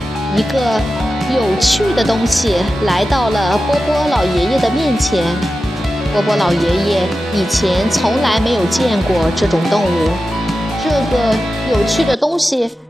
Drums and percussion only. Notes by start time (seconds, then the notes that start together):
0.16 open hi-hat
0.37 snare, open hi-hat
0.58 open hi-hat
0.70 snare
0.79 kick, open hi-hat
1.00 kick, open hi-hat
1.21 snare, open hi-hat
1.42 open hi-hat
1.62 kick, open hi-hat
1.84 open hi-hat
2.05 snare, open hi-hat
2.26 kick, open hi-hat
2.47 kick, open hi-hat
2.68 kick, open hi-hat
2.89 snare, open hi-hat
3.10 kick, open hi-hat
3.31 open hi-hat
3.53 open hi-hat
3.73 snare, open hi-hat
3.95 open hi-hat
4.06 snare
4.15 kick, open hi-hat
4.37 kick, open hi-hat
4.58 snare, open hi-hat
4.79 open hi-hat
5.00 kick, open hi-hat
5.21 open hi-hat
5.42 snare, open hi-hat
5.64 kick, open hi-hat
5.75 snare
5.84 kick, open hi-hat
6.06 kick, open hi-hat
6.28 snare
6.38 snare
6.49 snare
6.59 snare
6.69 kick, open hi-hat, crash
6.90 open hi-hat
7.12 snare, open hi-hat
7.33 open hi-hat
7.54 kick, open hi-hat
7.75 kick, open hi-hat
7.95 snare, open hi-hat
8.17 open hi-hat
8.37 kick, open hi-hat
8.59 open hi-hat
8.80 snare, open hi-hat
9.01 kick, open hi-hat
9.13 snare
9.22 kick, open hi-hat
9.44 kick, open hi-hat
9.65 snare, open hi-hat
9.86 open hi-hat
10.06 kick, open hi-hat
10.27 open hi-hat
10.48 snare, open hi-hat
10.69 open hi-hat
10.81 snare
10.90 kick, open hi-hat
11.11 kick, open hi-hat
11.32 snare, open hi-hat
11.53 open hi-hat
11.74 kick, open hi-hat
11.95 open hi-hat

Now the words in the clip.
一个有趣的东西来到了波波老爷爷的面前。波波老爷爷以前从来没有见过这种动物，这个有趣的东西。